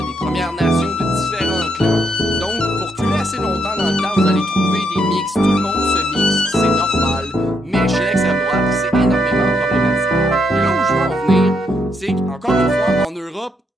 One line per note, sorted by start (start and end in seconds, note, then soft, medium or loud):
0.03 0.24 C#6 medium
0.21 0.38 D2 medium
0.21 0.38 D3 medium
0.21 0.38 F#3 soft
0.21 0.38 B3 soft
0.21 0.38 F#4 medium
0.21 0.52 B5 medium
0.60 0.77 E2 medium
0.60 0.77 D3 medium
0.60 0.77 E3 medium
0.60 0.77 G#3 medium
0.60 0.77 B3 medium
0.60 0.77 E4 medium
0.60 0.83 D6 medium
0.81 1.42 E6 medium
1.00 1.17 B1 medium
1.00 1.17 B2 medium
1.00 1.17 D3 medium
1.00 1.17 G#3 soft
1.00 1.17 B3 soft
1.00 1.17 E4 medium
1.40 1.57 E2 medium
1.40 1.56 D3 soft
1.40 1.57 E3 medium
1.40 1.57 G#3 soft
1.40 1.57 B3 soft
1.40 1.57 E4 soft
1.40 1.63 F#6 loud
1.61 1.80 E6 medium
1.80 1.96 A1 medium
1.80 1.97 A2 medium
1.80 1.96 C#3 medium
1.80 1.97 E3 medium
1.80 1.97 A3 medium
1.80 1.97 E4 medium
1.80 2.62 F#6 loud
2.19 2.36 E1 medium
2.19 2.36 E2 medium
2.19 2.36 C#3 soft
2.19 2.36 E3 soft
2.19 2.36 A3 soft
2.19 2.36 E4 medium
2.59 2.76 A1 medium
2.59 2.76 A2 medium
2.59 2.76 C#3 soft
2.59 2.76 E3 soft
2.59 2.76 A3 soft
2.59 2.76 E4 medium
2.59 2.90 E6 medium
2.98 3.15 G1 medium
2.98 3.16 G2 medium
2.98 3.15 D3 medium
2.98 3.15 G3 medium
2.98 3.15 A#3 medium
2.98 3.16 G4 medium
2.98 3.21 D6 medium
3.20 3.81 E6 medium
3.38 3.55 D2 medium
3.38 3.55 D3 medium
3.38 3.55 G3 soft
3.38 3.55 A#3 soft
3.38 3.55 G4 medium
3.77 3.94 G1 medium
3.77 3.94 G2 medium
3.77 3.94 D3 soft
3.77 3.94 G3 soft
3.77 3.94 A#3 soft
3.77 3.95 G4 medium
3.77 4.01 F#6 loud
3.99 4.20 D6 loud
4.16 4.34 F#2 medium
4.16 4.34 E3 medium
4.16 4.34 F#3 medium
4.16 4.34 A3 medium
4.16 4.34 D4 medium
4.16 4.34 F#4 medium
4.16 4.38 E6 medium
4.38 5.00 D6 loud
4.56 4.73 F#2 medium
4.56 4.73 E3 soft
4.56 4.73 F#3 medium
4.56 4.73 A3 soft
4.56 4.73 D4 soft
4.56 4.73 F#4 medium
4.95 5.13 F#2 medium
4.95 5.13 E3 soft
4.95 5.13 F#3 medium
4.95 5.13 A3 soft
4.95 5.13 D4 soft
4.95 5.13 F#4 medium
4.95 5.27 B5 medium
5.35 5.52 G1 medium
5.35 5.52 G2 medium
5.35 5.52 D3 medium
5.35 5.52 A3 medium
5.35 5.52 B3 medium
5.35 5.52 G4 medium
5.35 5.58 D6 loud
5.57 6.15 E6 loud
5.74 5.92 D2 medium
5.74 5.92 D3 medium
5.74 5.92 A3 soft
5.74 5.92 B3 soft
5.74 5.92 G4 medium
6.14 6.32 G1 medium
6.14 6.32 G2 medium
6.14 6.31 D3 medium
6.14 6.31 A3 soft
6.14 6.31 B3 soft
6.14 6.32 G4 medium
6.14 6.47 F#6 loud
6.46 6.55 G6 loud
6.54 6.71 A1 medium
6.54 6.71 A2 medium
6.54 6.71 C#3 medium
6.54 6.71 A3 medium
6.54 6.71 B3 medium
6.54 6.71 E4 medium
6.54 7.30 E6 loud
6.93 7.10 E1 medium
6.93 7.10 E2 medium
6.93 7.10 C#3 medium
6.93 7.10 A3 soft
6.93 7.10 B3 medium
6.93 7.11 E4 medium
7.34 7.51 A1 medium
7.34 7.51 A2 medium
7.34 7.51 C#3 medium
7.34 7.51 A3 soft
7.34 7.51 B3 medium
7.34 7.51 E4 medium
7.73 7.90 B1 medium
7.73 7.90 B2 medium
7.73 7.90 D3 medium
7.73 7.90 F#3 medium
7.73 7.91 B3 medium
7.73 7.91 F#4 medium
7.73 7.83 B4 medium
7.73 7.83 E5 loud
7.93 8.89 B4 medium
7.93 8.88 D5 loud
8.14 8.30 F#1 medium
8.14 8.30 F#2 medium
8.14 8.30 D3 soft
8.14 8.30 F#3 soft
8.14 8.31 B3 soft
8.14 8.31 F#4 medium
8.53 8.70 B1 medium
8.53 8.70 B2 medium
8.53 8.69 D3 medium
8.53 8.69 F#3 soft
8.53 8.70 B3 soft
8.53 8.70 F#4 medium
8.93 9.09 B1 medium
8.93 9.09 B2 medium
8.93 9.09 D3 medium
8.93 9.09 G3 medium
8.93 9.09 B3 medium
8.93 9.10 G4 medium
8.93 9.02 G4 medium
8.93 9.02 B4 loud
9.12 10.27 B4 medium
9.12 10.34 D5 loud
9.31 9.48 B1 medium
9.31 9.48 B2 medium
9.31 9.48 D3 medium
9.31 9.48 G3 medium
9.31 9.49 B3 soft
9.31 9.49 G4 medium
9.71 9.88 B1 medium
9.71 9.88 B2 medium
9.71 9.88 D3 medium
9.71 9.88 G3 medium
9.71 9.88 B3 medium
9.71 9.88 G4 medium
10.11 10.27 C2 medium
10.11 10.27 C3 medium
10.11 10.27 E3 medium
10.11 10.27 G3 medium
10.11 10.27 C4 medium
10.11 10.28 G4 medium
10.31 11.06 C5 medium
10.31 11.06 E5 loud
10.50 10.67 G1 medium
10.50 10.67 G2 medium
10.50 10.66 E3 medium
10.50 10.67 G3 medium
10.50 10.67 C4 soft
10.50 10.67 G4 medium
10.89 11.06 C2 medium
10.89 11.06 C3 medium
10.89 11.06 E3 medium
10.89 11.06 G3 soft
10.89 11.06 C4 soft
10.89 11.06 G4 medium
11.10 11.65 F#4 medium
11.10 11.65 A#4 medium
11.28 11.45 F#2 medium
11.28 11.45 C#3 medium
11.28 11.45 F#3 medium
11.28 11.45 A#3 medium
11.28 11.46 F#4 medium
11.68 11.85 C#2 medium
11.68 11.85 C#3 medium
11.68 11.85 F#3 soft
11.68 11.85 A#3 soft
11.68 11.85 F#4 medium
12.08 12.25 F#2 medium
12.08 12.25 C#3 soft
12.08 12.25 F#3 medium
12.08 12.25 A#3 soft
12.08 12.25 F#4 medium
12.48 12.65 B1 medium
12.48 12.65 B2 medium
12.48 12.65 D3 medium
12.48 12.65 F#3 medium
12.48 12.65 B3 medium
12.48 12.65 F#4 medium
12.48 12.67 B4 medium
12.48 12.66 E5 medium
12.48 12.67 E5 loud
12.68 13.05 B4 medium
12.68 13.05 D5 loud
12.68 13.05 D5 medium
12.87 13.04 F#1 medium
12.87 13.04 F#2 medium
12.87 13.04 D3 soft
12.87 13.04 F#3 soft
12.87 13.04 B3 soft
12.87 13.05 F#4 medium